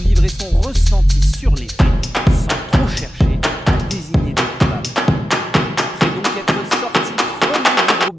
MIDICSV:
0, 0, Header, 1, 3, 480
1, 0, Start_track
1, 0, Key_signature, 1, "minor"
1, 0, Tempo, 468750
1, 1843, Time_signature, 4, 2, 24, 8
1, 8277, End_track
2, 0, Start_track
2, 0, Title_t, "Analog synth bass"
2, 0, Program_c, 0, 38
2, 48, Note_on_c, 0, 28, 99
2, 163, Note_on_c, 0, 31, 95
2, 178, Note_off_c, 0, 28, 0
2, 256, Note_off_c, 0, 31, 0
2, 528, Note_on_c, 0, 28, 99
2, 613, Note_off_c, 0, 28, 0
2, 768, Note_on_c, 0, 28, 86
2, 1008, Note_on_c, 0, 30, 78
2, 1024, Note_off_c, 0, 28, 0
2, 1248, Note_on_c, 0, 31, 93
2, 1264, Note_off_c, 0, 30, 0
2, 1333, Note_off_c, 0, 31, 0
2, 1489, Note_on_c, 0, 31, 80
2, 1573, Note_off_c, 0, 31, 0
2, 8277, End_track
3, 0, Start_track
3, 0, Title_t, "Drums"
3, 163, Note_on_c, 9, 82, 30
3, 265, Note_off_c, 9, 82, 0
3, 288, Note_on_c, 9, 82, 42
3, 391, Note_off_c, 9, 82, 0
3, 403, Note_on_c, 9, 82, 50
3, 505, Note_off_c, 9, 82, 0
3, 643, Note_on_c, 9, 82, 30
3, 745, Note_off_c, 9, 82, 0
3, 768, Note_on_c, 9, 82, 42
3, 871, Note_off_c, 9, 82, 0
3, 883, Note_on_c, 9, 82, 53
3, 985, Note_off_c, 9, 82, 0
3, 1123, Note_on_c, 9, 82, 52
3, 1225, Note_off_c, 9, 82, 0
3, 1248, Note_on_c, 9, 82, 41
3, 1351, Note_off_c, 9, 82, 0
3, 1363, Note_on_c, 9, 82, 53
3, 1465, Note_off_c, 9, 82, 0
3, 1602, Note_on_c, 9, 82, 29
3, 1705, Note_off_c, 9, 82, 0
3, 1728, Note_on_c, 9, 82, 44
3, 1830, Note_off_c, 9, 82, 0
3, 1842, Note_on_c, 9, 36, 113
3, 1842, Note_on_c, 9, 39, 45
3, 1945, Note_off_c, 9, 36, 0
3, 1945, Note_off_c, 9, 39, 0
3, 2082, Note_on_c, 9, 46, 89
3, 2185, Note_off_c, 9, 46, 0
3, 2208, Note_on_c, 9, 39, 42
3, 2310, Note_off_c, 9, 39, 0
3, 2322, Note_on_c, 9, 36, 115
3, 2425, Note_off_c, 9, 36, 0
3, 2562, Note_on_c, 9, 39, 48
3, 2562, Note_on_c, 9, 46, 90
3, 2665, Note_off_c, 9, 39, 0
3, 2665, Note_off_c, 9, 46, 0
3, 2802, Note_on_c, 9, 36, 112
3, 2803, Note_on_c, 9, 39, 50
3, 2905, Note_off_c, 9, 36, 0
3, 2905, Note_off_c, 9, 39, 0
3, 3042, Note_on_c, 9, 46, 95
3, 3145, Note_off_c, 9, 46, 0
3, 3282, Note_on_c, 9, 36, 116
3, 3385, Note_off_c, 9, 36, 0
3, 3522, Note_on_c, 9, 39, 55
3, 3522, Note_on_c, 9, 46, 88
3, 3625, Note_off_c, 9, 39, 0
3, 3625, Note_off_c, 9, 46, 0
3, 3762, Note_on_c, 9, 39, 58
3, 3763, Note_on_c, 9, 36, 122
3, 3865, Note_off_c, 9, 36, 0
3, 3865, Note_off_c, 9, 39, 0
3, 3888, Note_on_c, 9, 46, 37
3, 3990, Note_off_c, 9, 46, 0
3, 4002, Note_on_c, 9, 46, 94
3, 4105, Note_off_c, 9, 46, 0
3, 4243, Note_on_c, 9, 36, 118
3, 4345, Note_off_c, 9, 36, 0
3, 4482, Note_on_c, 9, 39, 64
3, 4482, Note_on_c, 9, 46, 94
3, 4585, Note_off_c, 9, 39, 0
3, 4585, Note_off_c, 9, 46, 0
3, 4722, Note_on_c, 9, 36, 125
3, 4722, Note_on_c, 9, 39, 66
3, 4825, Note_off_c, 9, 36, 0
3, 4825, Note_off_c, 9, 39, 0
3, 4962, Note_on_c, 9, 46, 97
3, 5064, Note_off_c, 9, 46, 0
3, 5088, Note_on_c, 9, 39, 59
3, 5190, Note_off_c, 9, 39, 0
3, 5202, Note_on_c, 9, 36, 121
3, 5305, Note_off_c, 9, 36, 0
3, 5442, Note_on_c, 9, 39, 69
3, 5442, Note_on_c, 9, 46, 93
3, 5545, Note_off_c, 9, 39, 0
3, 5545, Note_off_c, 9, 46, 0
3, 5682, Note_on_c, 9, 36, 123
3, 5683, Note_on_c, 9, 39, 73
3, 5785, Note_off_c, 9, 36, 0
3, 5785, Note_off_c, 9, 39, 0
3, 5922, Note_on_c, 9, 39, 74
3, 5922, Note_on_c, 9, 46, 94
3, 6025, Note_off_c, 9, 39, 0
3, 6025, Note_off_c, 9, 46, 0
3, 6162, Note_on_c, 9, 36, 125
3, 6162, Note_on_c, 9, 39, 78
3, 6265, Note_off_c, 9, 36, 0
3, 6265, Note_off_c, 9, 39, 0
3, 6403, Note_on_c, 9, 39, 81
3, 6403, Note_on_c, 9, 46, 94
3, 6505, Note_off_c, 9, 39, 0
3, 6505, Note_off_c, 9, 46, 0
3, 6642, Note_on_c, 9, 36, 125
3, 6643, Note_on_c, 9, 39, 83
3, 6745, Note_off_c, 9, 36, 0
3, 6745, Note_off_c, 9, 39, 0
3, 6883, Note_on_c, 9, 39, 88
3, 6883, Note_on_c, 9, 46, 102
3, 6985, Note_off_c, 9, 39, 0
3, 6985, Note_off_c, 9, 46, 0
3, 7122, Note_on_c, 9, 39, 89
3, 7123, Note_on_c, 9, 36, 127
3, 7225, Note_off_c, 9, 36, 0
3, 7225, Note_off_c, 9, 39, 0
3, 7363, Note_on_c, 9, 39, 89
3, 7363, Note_on_c, 9, 46, 98
3, 7465, Note_off_c, 9, 39, 0
3, 7465, Note_off_c, 9, 46, 0
3, 7602, Note_on_c, 9, 36, 123
3, 7603, Note_on_c, 9, 39, 90
3, 7705, Note_off_c, 9, 36, 0
3, 7705, Note_off_c, 9, 39, 0
3, 7728, Note_on_c, 9, 39, 82
3, 7728, Note_on_c, 9, 46, 39
3, 7831, Note_off_c, 9, 39, 0
3, 7831, Note_off_c, 9, 46, 0
3, 7843, Note_on_c, 9, 39, 97
3, 7843, Note_on_c, 9, 46, 94
3, 7945, Note_off_c, 9, 39, 0
3, 7945, Note_off_c, 9, 46, 0
3, 7968, Note_on_c, 9, 39, 87
3, 8071, Note_off_c, 9, 39, 0
3, 8082, Note_on_c, 9, 36, 127
3, 8082, Note_on_c, 9, 39, 95
3, 8185, Note_off_c, 9, 36, 0
3, 8185, Note_off_c, 9, 39, 0
3, 8208, Note_on_c, 9, 39, 88
3, 8277, Note_off_c, 9, 39, 0
3, 8277, End_track
0, 0, End_of_file